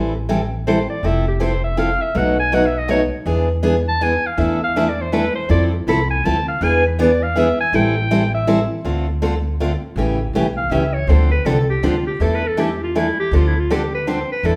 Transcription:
Already playing: upright bass A1, steel-string acoustic guitar E3 G3 C4 E4 A4
0.29 steel-string acoustic guitar E3 G3 C4 E4 A4
0.67 steel-string acoustic guitar E3 G3 C4 E4 A4, clarinet C5
0.90 clarinet D5
1.03 upright bass F1, steel-string acoustic guitar F3 C4 E4 A4, clarinet E5
1.28 clarinet G4
1.40 steel-string acoustic guitar F3 C4 E4 A4, clarinet C5
1.64 clarinet E5
1.77 steel-string acoustic guitar F3 C4 E4 A4, clarinet F5
2.02 clarinet E5
2.15 upright bass B1, steel-string acoustic guitar B2 F#3 A3 D#4 F#4, clarinet F#5
2.40 clarinet G#5
2.52 steel-string acoustic guitar B2 F#3 A3 D#4 F#4, clarinet F#5
2.66 clarinet E5
2.78 clarinet D#5
2.88 steel-string acoustic guitar B2 F#3 A3 D#4 F#4, clarinet C#5
3.26 upright bass E2, steel-string acoustic guitar E3 B3 D4 G#4
3.63 steel-string acoustic guitar E3 B3 D4 G#4
3.89 clarinet A5
4.01 steel-string acoustic guitar E3 B3 D4 G#4, clarinet G#5
4.26 clarinet F5
4.37 upright bass E2, steel-string acoustic guitar E3 A3 D4 E4 A4, clarinet E5
4.64 clarinet F5
4.76 steel-string acoustic guitar E3 A3 D4 E4 A4, clarinet E5
4.89 clarinet D5
5.02 clarinet C5
5.12 steel-string acoustic guitar E3 A3 D4 E4 A4, clarinet B4
5.35 clarinet C5
5.49 upright bass F2, steel-string acoustic guitar F3 C4 E4 A4, clarinet D5
5.87 upright bass C2, steel-string acoustic guitar F3 C4 E4 A4, clarinet B5
6.10 clarinet G#5
6.24 upright bass D2, steel-string acoustic guitar F3 C4 E4 A4, clarinet A5
6.48 clarinet F5
6.61 upright bass E2, steel-string acoustic guitar E3 B3 D4 G#4, clarinet G#5
6.87 clarinet B4
6.99 steel-string acoustic guitar E3 B3 D4 G#4, clarinet D5
7.23 clarinet F5
7.36 steel-string acoustic guitar E3 B3 D4 G#4, clarinet E5
7.61 clarinet G#5
7.73 upright bass A1, steel-string acoustic guitar E3 G3 C4 E4 A4, clarinet G5
8.11 steel-string acoustic guitar E3 G3 C4 E4 A4
8.35 clarinet E5
8.47 steel-string acoustic guitar E3 G3 C4 E4 A4
8.85 upright bass D2, steel-string acoustic guitar D3 A3 C4 F4 A4
9.22 steel-string acoustic guitar D3 A3 C4 F4 A4
9.60 steel-string acoustic guitar D3 A3 C4 F4 A4
9.96 upright bass A1, steel-string acoustic guitar C#3 E3 A3 C#4 G4
10.33 upright bass B1, steel-string acoustic guitar C#3 E3 A3 C#4 G4
10.57 clarinet F5
10.70 upright bass C#2, steel-string acoustic guitar C#3 E3 A3 C#4 G4, clarinet E5
10.94 clarinet C#5
11.07 upright bass D2, steel-string acoustic guitar D3 F3 C4 D4 A4, clarinet C5
11.31 clarinet B4
11.45 upright bass C2, steel-string acoustic guitar D3 F3 C4 D4 A4, clarinet A4
11.70 clarinet G4
11.82 upright bass D2, steel-string acoustic guitar D3 F3 C4 D4 A4, clarinet F4
12.07 clarinet G4
12.20 upright bass E2, steel-string acoustic guitar E3 A3 D4 E4 A4, clarinet A4
12.35 clarinet B4
12.48 clarinet A4
12.57 steel-string acoustic guitar E3 A3 D4 E4 A4, clarinet G4
12.83 clarinet F4
12.95 steel-string acoustic guitar E3 A3 D4 E4 A4, clarinet E4
13.20 clarinet G4
13.31 upright bass D2, steel-string acoustic guitar D3 F3 C4 D4 A4
13.36 clarinet F4
13.47 clarinet E4
13.60 clarinet F4
13.70 steel-string acoustic guitar D3 F3 C4 D4 A4, clarinet G4
13.95 clarinet B4
14.07 steel-string acoustic guitar D3 F3 C4 D4 A4, clarinet C5
14.32 clarinet B4
14.43 upright bass E2, steel-string acoustic guitar E3 A3 D4 E4 A4, clarinet A4

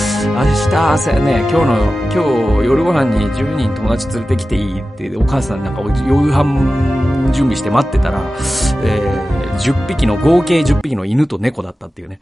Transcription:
Already playing: french horn section G#3, trumpet G#3, woodwind section C4 G#4 C5 D#5, violin section G#4, flute G#4, viola section C5
0.19 double bass section G#1, cello section G#2, trombone section D#3 C4
0.42 double bass section G#1, cello section G#2, trumpet G#4, french horn section G#4, viola section C5, flute G#5, violin section G#5, taiko
0.66 double bass section G#1, cello section G#2, taiko low-mid
0.88 double bass section G#1, cello section G#2, trombone section D#3 C4, taiko low-mid
1.11 double bass section G#1, cello section G#2, french horn section F4, trumpet F4, viola section G#4, violin section F5, flute F5, taiko
1.34 double bass section G#1, cello section G#2, viola section A#4, taiko low-mid
1.57 double bass section G#1, cello section G#2, trombone section D#3 C4, viola section C5, taiko low-mid
1.79 double bass section G#1, cello section G#2, trumpet D#4, french horn section D#4, viola section G#4, violin section D#5, flute D#5, taiko
2.02 double bass section G#1, cello section G#2, viola section A#4
2.24 trombone section D#3 C4, viola section C5
2.47 double bass section G#1, cello section G#2, trumpet C4, french horn section C4, flute C5, violin section C5, viola section D#5, taiko
2.70 double bass section G#1, cello section G#2
2.93 double bass section G#1, cello section G#2, trombone section D#3 C4
3.15 double bass section G#1, cello section G#2, taiko
3.38 double bass section G#1, cello section G#2, taiko low-mid
3.60 double bass section G#1, cello section G#2, trombone section D#3 C4, taiko low-mid
3.83 double bass section G#1, cello section G#2, taiko
4.06 double bass section G#1, cello section G#2, taiko low-mid
4.29 double bass section G#1, cello section G#2, trombone section D#3 C4, taiko low-mid
4.52 double bass section G#1, cello section G#2, taiko
4.74 double bass section G#1, cello section G#2
4.98 trombone section D#3 C4
5.19 double bass section C2, cello section C3, timpani C3, trumpet G3, french horn section G3, woodwind section C4 D#4 G4 C5, flute G4, violin section G4, taiko
5.42 double bass section C2, cello section C3
5.65 double bass section C2, cello section C3, trombone section D#3 C4
5.88 double bass section C2, cello section C3, french horn section G4, trumpet G4, flute G5, violin section G5, taiko
6.10 double bass section C2, cello section C3, taiko low-mid
6.33 double bass section C2, cello section C3, trombone section D#3 C4, taiko low-mid
6.55 double bass section C2, cello section C3, french horn section F4, trumpet F4, viola section D5, violin section F5, flute F5, taiko
6.78 double bass section C2, cello section C3, taiko low-mid
7.02 double bass section C2, cello section C3, trombone section D#3 C4, taiko low-mid
7.24 double bass section C2, cello section C3, french horn section D#4, trumpet D#4, viola section C5, violin section D#5, flute D#5, taiko
7.47 double bass section C2, cello section C3
7.71 trombone section D#3 C4
7.92 double bass section C2, cello section C3, french horn section G3, trumpet G3, violin section G4, flute G4, viola section D#5, taiko
8.15 double bass section C2, cello section C3
8.38 double bass section C2, cello section C3, trombone section D#3 C4
8.61 double bass section C2, cello section C3, trumpet G4, french horn section G4, viola section D5, violin section G5, flute G5, taiko
8.84 double bass section C2, cello section C3, viola section C5, taiko low-mid
9.07 double bass section C2, cello section C3, trombone section D#3 C4, viola section A#4, taiko low-mid
9.29 double bass section C2, cello section C3, french horn section F4, trumpet F4, viola section C5, flute F5, violin section F5, taiko
9.52 double bass section C2, cello section C3, viola section D#5, taiko low-mid
9.75 double bass section C2, cello section C3, trombone section D#3 C4, viola section D#5, taiko low-mid
9.98 double bass section C2, cello section C3, french horn section D#4, trumpet D#4, violin section D#5, flute D#5, taiko
10.21 double bass section C2, cello section C3
10.43 trombone section D#3 C4
10.66 double bass section G#1, cello section G#2, trumpet G#3, french horn section G#3, woodwind section C4 D#4 C5 D#5, flute G#4, violin section G#4, viola section C5, taiko

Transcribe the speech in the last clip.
明日、ね、今日の、今日夜ご飯に10人友達連れてきていいって、お母さんなんか夕飯準備して待ってたら、えー、10匹の、合計10匹の犬と猫だったっていうね。